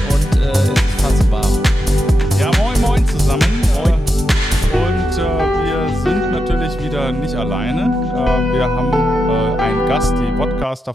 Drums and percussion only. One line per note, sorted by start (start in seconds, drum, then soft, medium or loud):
0.10 kick medium
0.10 open hi-hat medium
0.10 shaker medium
0.21 closed hi-hat medium
0.21 shaker soft
0.32 kick loud
0.32 closed hi-hat medium
0.32 shaker soft
0.55 open hi-hat loud
0.55 shaker medium
0.66 closed hi-hat medium
0.66 shaker soft
0.76 kick loud
0.76 clap loud
0.76 closed hi-hat medium
0.76 shaker soft
0.99 open hi-hat loud
0.99 shaker medium
1.10 closed hi-hat medium
1.10 shaker soft
1.21 kick loud
1.21 closed hi-hat medium
1.21 shaker soft
1.43 open hi-hat loud
1.43 shaker medium
1.54 closed hi-hat medium
1.54 shaker soft
1.65 kick loud
1.65 clap loud
1.65 closed hi-hat medium
1.65 shaker soft
1.87 open hi-hat loud
1.87 shaker medium
1.98 closed hi-hat medium
1.98 shaker soft
2.09 kick loud
2.09 closed hi-hat medium
2.09 shaker soft
2.20 clap soft
2.31 open hi-hat loud
2.31 shaker medium
2.42 closed hi-hat medium
2.42 shaker soft
2.53 kick loud
2.53 clap loud
2.53 closed hi-hat medium
2.53 shaker soft
2.75 open hi-hat loud
2.75 shaker medium
2.86 closed hi-hat medium
2.86 shaker soft
2.97 kick loud
2.97 closed hi-hat medium
2.97 shaker soft
3.08 clap soft
3.19 open hi-hat medium
3.19 shaker medium
3.30 closed hi-hat medium
3.30 shaker soft
3.41 kick loud
3.41 clap loud
3.41 closed hi-hat medium
3.41 shaker soft
3.63 kick medium
3.63 open hi-hat loud
3.63 shaker medium
3.74 closed hi-hat medium
3.74 shaker soft
3.85 kick loud
3.85 closed hi-hat medium
3.85 shaker soft
4.07 open hi-hat loud
4.07 shaker medium
4.19 closed hi-hat medium
4.19 shaker soft
4.29 kick loud
4.29 clap loud
4.29 closed hi-hat medium
4.29 shaker soft
4.51 open hi-hat loud
4.51 shaker medium
4.63 closed hi-hat medium
4.63 shaker soft